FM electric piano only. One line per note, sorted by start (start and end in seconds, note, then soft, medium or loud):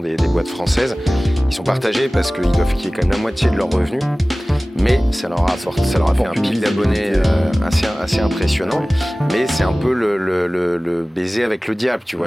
0.18 1.06 C4 medium
0.18 1.05 D4 medium
0.18 1.06 F4 medium
0.18 1.07 A4 medium
1.06 2.50 A#3 medium
1.06 2.51 D4 medium
1.06 1.65 F4 medium
1.06 1.65 G4 medium
2.14 2.24 A4 medium
2.14 2.24 F5 medium
2.25 2.43 F4 medium
2.25 2.43 D5 medium
2.44 2.53 E4 medium
2.44 2.71 C5 medium
2.54 3.40 A3 medium
2.54 3.41 C4 medium
2.54 3.42 E4 medium
2.54 3.43 G4 medium
3.41 4.86 A3 medium
3.41 4.86 C4 medium
3.41 4.87 E4 medium
3.41 4.87 F4 medium
4.89 5.77 A3 medium
4.89 5.77 C4 medium
4.89 5.77 D4 medium
4.89 5.77 F4 medium
5.76 7.21 G3 medium
5.76 7.21 A#3 medium
5.76 7.22 D4 medium
5.76 7.22 F4 medium
7.24 8.12 G3 medium
7.24 8.11 A3 medium
7.24 8.12 C4 medium
7.24 8.13 E4 medium
8.11 9.56 F3 medium
8.11 9.57 A3 medium
8.11 9.57 C4 medium
8.11 9.57 E4 medium
8.71 8.99 A5 medium
9.01 9.28 F5 medium
9.30 9.57 D5 medium
9.59 9.87 F3 medium
9.59 9.87 A3 medium
9.59 9.87 C4 medium
9.59 9.87 E4 medium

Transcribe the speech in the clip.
des, des boîtes françaises, ils sont partagés parce qu'ils doivent quitter quand même la moitié de leurs revenus. Mais ça leur apporte, ça, ça leur a fait un pic d'abonnés euh, assez, assez impressionnant. Ah. Mais c'est un peu le, le- le- le baiser avec le diable, tu vois.